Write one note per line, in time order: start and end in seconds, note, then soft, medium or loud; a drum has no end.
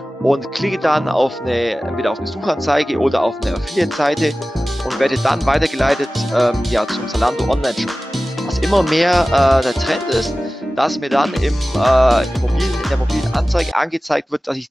0.00 1.17 C4 medium
0.00 1.17 A#4 medium
0.00 1.17 E5 medium
0.20 0.30 C3 medium
0.20 0.30 G3 medium
0.20 0.30 A#3 medium
0.20 0.30 D4 medium
0.20 0.30 E4 medium
0.20 muted clean electric guitar stroke soft
0.44 0.64 E4 medium
0.44 0.64 A#4 medium
0.44 0.64 C5 medium
0.58 0.67 C3 medium
0.58 0.67 G3 medium
0.58 0.67 A#3 medium
0.58 0.67 D4 medium
0.58 0.67 E4 medium
0.70 0.78 G4 medium
0.82 1.13 E4 medium
0.82 0.90 G4 medium
0.82 1.13 A#4 medium
0.82 1.14 C5 medium
0.94 1.09 C3 medium
0.94 1.09 G3 medium
0.94 1.10 A#3 medium
0.94 1.10 D4 medium
0.94 1.10 E4 medium
1.19 3.40 D#4 medium
1.19 1.79 F4 medium
1.19 1.80 G#4 medium
1.19 3.40 G#4 medium
1.19 1.80 D#5 medium
1.19 3.40 F5 medium
1.32 1.46 A#4 medium
1.44 1.54 F2 medium
1.44 1.54 G#3 medium
1.44 1.54 C4 medium
1.44 1.54 D#4 medium
1.44 1.54 G4 medium
1.82 1.90 F2 medium
1.82 1.90 G#3 medium
1.82 1.90 C4 medium
1.82 1.90 D#4 medium
1.82 2.32 F4 medium
1.82 1.91 G4 medium
1.93 2.07 F4 medium
1.93 2.07 G#4 medium
1.93 2.07 D#5 medium
2.18 2.28 F2 medium
2.18 2.28 G#3 medium
2.18 2.28 C4 medium
2.18 2.28 D#4 medium
2.18 2.28 G4 medium
2.18 muted clean electric guitar stroke soft
2.43 2.62 F4 medium
2.43 2.62 G#4 medium
2.43 2.62 D#5 medium
2.57 2.65 F2 medium
2.57 2.65 G#3 medium
2.57 2.65 C4 medium
2.57 2.65 D#4 medium
2.57 2.65 G4 medium
2.81 3.12 F4 medium
2.81 3.12 G#4 medium
2.81 3.12 D#5 medium
2.93 3.08 F2 medium
2.93 3.08 G#3 medium
2.93 3.08 C4 medium
2.93 3.08 D#4 medium
2.93 3.08 G4 loud
3.17 3.42 F4 medium
3.42 3.52 A#1 loud
3.42 3.52 G#3 medium
3.42 3.52 C4 medium
3.42 5.14 D4 medium
3.42 3.52 D4 medium
3.42 3.52 F4 medium
3.42 3.92 G#4 medium
3.42 5.14 A#4 medium
3.42 3.92 A#4 medium
3.42 3.92 D5 loud
3.42 5.14 G#5 medium
3.42 closed hi-hat medium
3.42 tambourine soft
3.56 3.64 G#1 medium
3.56 closed hi-hat soft
3.67 open hi-hat loud
3.67 tambourine medium
3.81 3.88 G#2 medium
3.81 3.89 G#3 medium
3.81 3.89 C4 medium
3.81 3.89 D4 medium
3.81 3.89 F4 medium
3.81 closed hi-hat soft
3.81 tambourine soft
3.92 clap loud
3.92 closed hi-hat medium
3.92 tambourine soft
4.06 closed hi-hat soft
4.17 4.48 A#2 medium
4.17 4.26 G#3 medium
4.17 4.26 C4 medium
4.17 4.27 D4 medium
4.17 4.27 F4 medium
4.17 open hi-hat loud
4.17 tambourine medium
4.31 closed hi-hat soft
4.31 tambourine soft
4.41 4.60 G#4 medium
4.41 4.61 A#4 medium
4.41 4.61 D5 medium
4.41 closed hi-hat medium
4.41 tambourine soft
4.54 4.85 A#1 medium
4.54 4.63 G#3 medium
4.54 4.63 C4 medium
4.54 4.63 D4 medium
4.54 4.63 F4 medium
4.54 tambourine soft
4.66 4.75 G4 medium
4.66 open hi-hat loud
4.66 tambourine medium
4.79 4.87 G4 medium
4.79 4.91 G#4 medium
4.79 4.91 A#4 medium
4.79 4.91 D5 medium
4.79 closed hi-hat soft
4.79 tambourine soft
4.91 5.06 G#3 medium
4.91 5.06 C4 medium
4.91 5.06 D4 medium
4.91 5.06 F4 loud
4.91 clap loud
4.91 closed hi-hat medium
4.91 tambourine soft
5.04 5.15 G#4 medium
5.04 5.15 A#4 medium
5.04 5.15 D5 medium
5.15 5.25 A#2 medium
5.15 5.95 D#4 medium
5.15 7.12 D#4 medium
5.15 5.95 G4 medium
5.15 5.96 D5 loud
5.15 7.12 D5 medium
5.15 7.12 G5 medium
5.15 open hi-hat medium
5.15 tambourine medium
5.29 5.37 A#2 medium
5.29 closed hi-hat medium
5.29 tambourine soft
5.40 5.50 A#1 loud
5.40 5.50 G3 medium
5.40 5.50 A#3 medium
5.40 5.50 D4 medium
5.40 5.51 F4 medium
5.40 closed hi-hat medium
5.40 tambourine soft
5.54 5.62 A#1 loud
5.54 closed hi-hat soft
5.66 open hi-hat loud
5.66 tambourine medium
5.79 5.87 A#1 medium
5.79 5.87 G3 medium
5.79 5.87 A#3 medium
5.79 5.87 D4 medium
5.79 5.87 F4 loud
5.79 closed hi-hat soft
5.79 tambourine soft
5.90 clap loud
5.90 closed hi-hat medium
5.90 tambourine soft
6.04 closed hi-hat soft
6.14 6.47 A#2 medium
6.14 6.24 G3 medium
6.14 6.24 A#3 medium
6.14 6.25 D4 medium
6.14 6.25 F4 medium
6.14 open hi-hat loud
6.14 tambourine medium
6.28 6.42 F4 medium
6.28 closed hi-hat soft
6.28 tambourine soft
6.39 6.59 D#4 loud
6.39 6.59 G4 medium
6.39 6.59 D5 loud
6.39 closed hi-hat medium
6.39 tambourine soft
6.53 6.61 A#1 medium
6.53 6.61 G3 medium
6.53 6.61 A#3 medium
6.53 6.61 D4 medium
6.53 6.62 F4 loud
6.53 tambourine soft
6.65 6.74 A#1 medium
6.65 open hi-hat loud
6.65 tambourine medium
6.77 6.89 D#4 medium
6.77 6.89 G4 medium
6.77 6.90 D5 loud
6.77 closed hi-hat medium
6.77 tambourine soft
6.89 7.04 G3 medium
6.89 7.04 A#3 medium
6.89 7.05 D4 medium
6.89 7.05 F4 loud
6.89 clap loud
6.89 closed hi-hat medium
6.89 tambourine soft
7.02 7.13 D#4 medium
7.02 7.14 G4 medium
7.02 7.14 D5 loud
7.14 7.23 C2 loud
7.14 9.11 C4 medium
7.14 7.94 E4 medium
7.14 7.64 A#4 medium
7.14 9.11 A#4 medium
7.14 7.94 A#4 medium
7.14 7.94 C5 loud
7.14 9.11 E5 medium
7.14 open hi-hat loud
7.14 tambourine medium
7.28 closed hi-hat medium
7.28 tambourine soft
7.39 7.48 C2 loud
7.39 7.49 G3 medium
7.39 7.49 A#3 medium
7.39 7.49 D4 medium
7.39 7.49 E4 medium
7.39 closed hi-hat medium
7.39 tambourine soft
7.52 7.60 A#1 loud
7.52 closed hi-hat soft
7.64 open hi-hat loud
7.64 tambourine medium
7.77 7.85 A#2 medium
7.77 7.85 G3 medium
7.77 7.85 A#3 medium
7.77 7.85 D4 medium
7.77 7.86 E4 medium
7.77 closed hi-hat soft
7.77 tambourine soft
7.89 clap loud
7.89 closed hi-hat medium
7.89 tambourine soft
8.02 closed hi-hat soft
8.13 8.45 C3 medium
8.13 8.23 G3 medium
8.13 8.23 A#3 medium
8.13 8.23 D4 medium
8.13 8.23 E4 medium
8.13 open hi-hat loud
8.13 tambourine medium
8.27 closed hi-hat soft
8.27 tambourine soft
8.38 8.47 G3 medium
8.38 8.48 A#3 medium
8.38 8.48 D4 medium
8.38 8.57 E4 loud
8.38 8.48 E4 medium
8.38 8.57 A#4 medium
8.38 8.57 C5 loud
8.38 closed hi-hat medium
8.38 tambourine soft
8.52 8.82 C2 medium
8.52 tambourine soft
8.63 8.72 G4 medium
8.63 open hi-hat loud
8.63 tambourine medium
8.76 8.84 G3 medium
8.76 8.84 A#3 medium
8.76 8.84 D4 medium
8.76 8.88 E4 medium
8.76 8.85 E4 medium
8.76 8.84 G4 medium
8.76 8.88 A#4 medium
8.76 8.88 C5 medium
8.76 closed hi-hat soft
8.76 tambourine soft
8.88 clap loud
8.88 closed hi-hat medium
8.88 tambourine soft
9.01 9.12 E4 loud
9.01 9.12 A#4 medium
9.01 9.13 C5 loud
9.12 9.22 F1 medium
9.12 9.22 G3 medium
9.12 9.22 A#3 medium
9.12 9.22 D4 medium
9.12 10.35 D#4 medium
9.12 9.22 D#4 medium
9.12 9.92 F4 loud
9.12 10.35 G#4 medium
9.12 9.92 G#4 medium
9.12 9.93 D#5 medium
9.12 10.35 F5 medium
9.12 open hi-hat loud
9.12 tambourine medium
9.26 9.34 F1 medium
9.26 9.40 A#4 medium
9.26 closed hi-hat medium
9.26 tambourine soft
9.37 9.47 F2 loud
9.37 9.47 G3 medium
9.37 9.47 A#3 medium
9.37 9.47 D4 medium
9.37 9.47 D#4 medium
9.37 closed hi-hat medium
9.37 tambourine soft
9.51 9.59 D#2 loud
9.51 closed hi-hat soft
9.51 tambourine soft
9.62 open hi-hat loud
9.62 tambourine medium
9.75 9.84 D#2 medium
9.75 9.84 G3 medium
9.75 9.84 A#3 medium
9.75 9.84 D4 medium
9.75 9.84 D#4 loud
9.75 10.25 F4 medium
9.75 closed hi-hat soft
9.75 tambourine soft
9.87 9.96 G3 medium
9.87 9.97 A#3 medium
9.87 9.97 D4 medium
9.87 9.97 D#4 medium
9.87 clap loud
9.87 closed hi-hat medium
9.87 tambourine soft
10.01 closed hi-hat soft
10.12 10.37 F1 medium
10.12 open hi-hat loud
10.12 tambourine medium
10.25 10.33 G3 medium
10.25 10.33 A#3 medium
10.25 10.33 D4 medium
10.25 10.34 D#4 loud
10.25 closed hi-hat soft
10.25 tambourine soft
10.36 10.46 G3 medium
10.36 10.46 A#3 medium
10.36 10.46 D4 medium
10.36 10.46 D#4 medium
10.61 10.71 G3 medium
10.61 10.71 A#3 medium
10.61 10.71 D4 medium
10.61 10.71 D#4 medium
10.86 10.96 G3 medium
10.86 10.96 A#3 medium
10.86 10.96 D4 medium
10.86 10.96 D#4 medium
11.11 11.21 G3 medium
11.11 11.21 A#3 medium
11.11 11.21 D4 medium
11.11 11.21 D#4 loud
11.11 snare medium
11.25 snare medium
11.35 11.45 A#1 loud
11.35 11.45 G#3 medium
11.35 11.46 C4 medium
11.35 13.08 D4 medium
11.35 11.46 D4 medium
11.35 11.85 F4 medium
11.35 11.46 F4 medium
11.35 11.85 G#4 medium
11.35 11.85 A#4 medium
11.35 13.08 A#4 medium
11.35 11.86 D5 loud
11.35 13.08 G#5 medium
11.35 kick loud
11.35 closed hi-hat medium
11.35 crash loud
11.35 tambourine soft
11.50 11.57 G#1 loud
11.50 closed hi-hat soft
11.61 open hi-hat loud
11.61 tambourine medium
11.74 11.82 G#2 medium
11.74 11.82 G#3 medium
11.74 11.82 C4 medium
11.74 11.82 D4 medium
11.74 11.83 F4 loud
11.74 closed hi-hat medium
11.74 tambourine soft
11.86 kick loud
11.86 clap loud
11.86 closed hi-hat medium
11.86 tambourine soft
12.10 12.42 A#2 medium
12.10 12.20 G#3 medium
12.10 12.20 C4 medium
12.10 12.20 D4 medium
12.10 12.20 F4 medium
12.10 open hi-hat loud
12.10 tambourine medium
12.24 closed hi-hat medium
12.24 tambourine soft
12.35 muted clean electric guitar stroke medium
12.35 kick loud
12.35 closed hi-hat medium
12.35 tambourine soft
12.48 12.79 A#1 loud
12.48 12.56 G#3 medium
12.48 12.56 C4 medium
12.48 12.56 D4 medium
12.48 12.60 F4 medium
12.48 12.57 F4 loud
12.48 12.60 G#4 medium
12.48 12.60 A#4 medium
12.48 12.60 D5 medium
12.48 tambourine soft
12.60 12.69 G4 medium
12.60 open hi-hat loud
12.60 tambourine medium
12.73 12.91 F4 medium
12.73 12.81 G4 medium
12.73 12.91 G#4 medium
12.73 12.91 A#4 medium
12.73 12.92 D5 medium
12.73 closed hi-hat medium
12.73 tambourine soft
12.84 12.99 G#3 medium
12.84 13.00 C4 medium
12.84 13.00 D4 medium
12.84 13.00 F4 medium
12.84 kick loud
12.84 clap loud
12.84 closed hi-hat medium
12.84 tambourine soft
13.09 13.19 A#2 medium
13.09 13.19 G3 medium
13.09 13.19 A#3 medium
13.09 13.19 D4 medium
13.09 13.72 D#4 loud
13.09 13.72 D#4 medium
13.09 13.19 F4 loud
13.09 13.72 G4 medium
13.09 13.72 A#4 medium
13.09 13.72 D5 medium
13.09 13.72 D5 loud
13.09 13.72 G5 medium
13.09 open hi-hat loud
13.09 tambourine medium
13.23 13.31 A#2 medium
13.23 closed hi-hat medium
13.23 tambourine soft
13.34 13.43 A#1 loud
13.34 13.44 G3 medium
13.34 13.44 A#3 medium
13.34 13.44 D4 medium
13.34 13.44 F4 medium
13.34 kick loud
13.34 closed hi-hat medium
13.34 tambourine soft
13.48 13.55 A#1 loud
13.48 closed hi-hat soft
13.59 open hi-hat loud
13.59 tambourine medium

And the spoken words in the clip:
und klicke dann auf eine, entweder auf eine Suchanzeige oder auf eine Affiliate-Seite und werde dann weitergeleitet ähm, ja, zum Salando Online-Shop. Was immer mehr äh, der Trend ist, dass mir dann im, äh, im mobilen, in der mobilen Anzeige angezeigt wird, dass ich